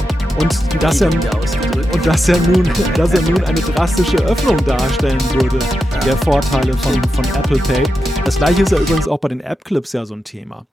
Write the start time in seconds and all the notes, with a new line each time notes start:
Already playing: A#3 C5
0.10 D4, kick, closed hi-hat
0.20 G1 G3, closed hi-hat
0.30 G1, closed hi-hat
0.40 G1 D4, closed hi-hat
0.50 G3, kick, closed hi-hat
0.61 A1, closed hi-hat
0.71 A1 D4, closed hi-hat
0.81 A1 G3, closed hi-hat
0.91 kick, closed hi-hat
1.01 G1 D4, closed hi-hat
1.12 G1 G3, closed hi-hat
1.22 G1, closed hi-hat
1.32 D4, kick, closed hi-hat
1.42 G1 G3, closed hi-hat
1.52 G1 G3, closed hi-hat
1.63 G1 A#3, closed hi-hat
1.73 A#3, kick, closed hi-hat
1.83 A#1, closed hi-hat
1.93 A#1 G3, closed hi-hat
2.03 A#1 F#3, closed hi-hat
2.14 A#4, kick, closed hi-hat
2.24 G1 D4, closed hi-hat
2.34 D1 G3, open hi-hat
2.44 G1, closed hi-hat
2.54 D4, kick, closed hi-hat
2.65 D1 G3, closed hi-hat
2.75 D1, open hi-hat
2.85 D1 D4, closed hi-hat
2.95 G3, kick, closed hi-hat
3.06 G1, closed hi-hat
3.16 G1 D4, open hi-hat
3.26 G1 G3, closed hi-hat
3.36 kick, closed hi-hat
3.46 G1 D4, closed hi-hat
3.56 G1 G3, open hi-hat
3.67 G1, closed hi-hat
3.77 D4, kick, closed hi-hat
3.87 A1 G3, closed hi-hat
3.97 A1, open hi-hat
4.07 A1 D4, closed hi-hat
4.18 G3, kick, closed hi-hat
4.28 G1, closed hi-hat
4.38 G1 D4, open hi-hat
4.48 G1 G3, closed hi-hat
4.59 kick, closed hi-hat
4.69 G1 D4, closed hi-hat
4.79 G1 G3, open hi-hat
4.89 G1, closed hi-hat
4.99 D4, kick, closed hi-hat
5.10 G1 G3, closed hi-hat
5.20 G1, open hi-hat
5.30 G1 D4, closed hi-hat
5.40 G3 G4, kick, closed hi-hat
5.50 G1, closed hi-hat
5.61 D1 D4, open hi-hat
5.71 G1 G3, closed hi-hat
5.81 kick, closed hi-hat
5.91 D1 D4, closed hi-hat
6.01 D1 G3, open hi-hat
6.12 D1, closed hi-hat
6.22 D4, kick, closed hi-hat
6.32 G1 G3, closed hi-hat
6.42 G1, open hi-hat
6.52 G1 D4, closed hi-hat
6.63 G3, kick, closed hi-hat
6.73 G1, closed hi-hat
6.83 G1 D4, open hi-hat
6.93 G1 G3, closed hi-hat
7.03 kick, closed hi-hat
7.14 A1 D4, closed hi-hat
7.24 A1 G3, open hi-hat
7.34 A1, closed hi-hat
7.44 D4, kick, closed hi-hat
7.54 G1 G3, open hi-hat
7.65 G1, open hi-hat
7.75 G1 D4, closed hi-hat
7.85 G3, kick, closed hi-hat
7.95 G1, closed hi-hat
8.05 G1 A#3, open hi-hat
8.16 G1 G3, closed hi-hat
8.26 kick, closed hi-hat
8.36 G1 G4, closed hi-hat
8.46 G1 G3, open hi-hat
8.56 G1 G3, closed hi-hat
8.67 G3 D4 D5, kick, closed hi-hat, crash
8.77 G1, closed hi-hat, high woodblock
8.87 D1 G3, open hi-hat
8.97 G1 G3, closed hi-hat, high woodblock